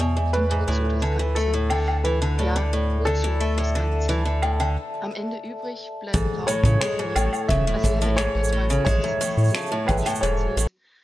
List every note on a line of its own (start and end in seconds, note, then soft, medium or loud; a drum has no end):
0.00 0.65 E2 medium
0.00 0.15 B2 medium
0.00 0.70 D5 medium
0.00 0.70 E5 medium
0.00 0.32 G#5 medium
0.17 0.32 G#2 medium
0.33 0.49 F#2 medium
0.33 1.39 B4 loud
0.51 0.66 G#2 medium
0.68 4.77 D2 medium
0.68 1.00 A2 medium
0.68 0.88 A4 medium
1.02 1.18 D3 medium
1.19 1.35 E3 medium
1.35 1.52 A3 medium
1.35 2.06 A4 medium
1.54 1.69 A2 medium
1.70 2.03 D3 medium
1.70 1.90 A4 medium
1.70 low woodblock medium
1.88 low woodblock medium
2.04 2.20 E3 medium
2.04 2.68 B4 medium
2.22 2.37 D3 medium
2.38 2.54 A2 medium
2.38 2.71 D5 medium
2.56 2.71 D3 medium
2.73 3.05 A2 medium
3.05 3.22 D3 medium
3.05 5.41 A4 loud
3.24 3.39 E3 medium
3.40 3.57 A3 medium
3.40 3.73 E5 medium
3.58 3.73 A2 medium
3.75 4.07 D3 medium
4.08 4.24 E3 medium
4.08 4.41 A5 medium
4.25 4.41 D3 medium
4.42 4.58 A2 medium
4.42 low woodblock medium
4.60 4.75 D3 medium
4.60 low woodblock medium
6.13 6.27 A1 loud
6.13 6.46 G#2 medium
6.13 6.33 A4 medium
6.13 kick loud
6.13 shaker medium
6.47 6.63 A2 medium
6.47 6.79 C#5 loud
6.47 shaker medium
6.64 6.77 A2 medium
6.64 6.80 C#3 medium
6.64 kick medium
6.64 shaker soft
6.81 6.98 G#3 medium
6.81 7.45 C#5 medium
6.81 finger snap loud
6.81 shaker medium
6.99 7.14 G#2 medium
7.16 7.29 A1 loud
7.16 7.48 A2 medium
7.16 7.35 A4 medium
7.16 low woodblock medium
7.16 shaker medium
7.33 low woodblock medium
7.33 shaker soft
7.48 7.75 E1 medium
7.48 7.65 C#3 medium
7.48 8.19 E5 loud
7.48 kick loud
7.48 shaker medium
7.67 7.82 A2 medium
7.84 8.28 A1 medium
7.84 8.00 G#2 medium
7.84 8.16 C#5 medium
7.84 kick medium
7.84 shaker medium
8.01 8.17 A2 medium
8.01 shaker medium
8.17 8.51 G#2 medium
8.17 8.83 C#5 loud
8.17 finger snap medium
8.17 shaker medium
8.35 8.79 A1 medium
8.44 shaker medium
8.53 8.68 A2 medium
8.70 8.85 C#3 medium
8.70 shaker soft
8.85 8.99 A1 loud
8.85 9.03 G#3 medium
8.85 9.91 C#5 medium
8.85 9.18 E5 medium
8.85 kick loud
8.85 shaker medium
9.04 9.19 G#2 medium
9.21 9.53 A2 medium
9.21 shaker loud
9.37 9.50 A2 loud
9.37 shaker soft
9.44 shaker soft
9.49 shaker soft
9.55 9.70 C#3 medium
9.55 9.87 A5 loud
9.55 finger snap loud
9.55 shaker soft
9.61 shaker soft
9.66 shaker soft
9.72 9.87 A2 medium
9.87 10.02 A1 loud
9.87 10.04 G#2 medium
9.87 10.23 B4 medium
9.87 kick medium
9.87 low woodblock medium
9.87 shaker soft
9.98 shaker medium
10.06 10.21 A2 medium
10.06 low woodblock medium
10.06 shaker medium
10.15 shaker medium
10.21 10.48 E1 loud
10.21 10.55 G#2 medium
10.21 10.42 A4 medium
10.21 10.67 C#5 medium
10.21 shaker medium
10.57 10.67 A1 medium
10.57 10.67 A2 medium
10.57 shaker medium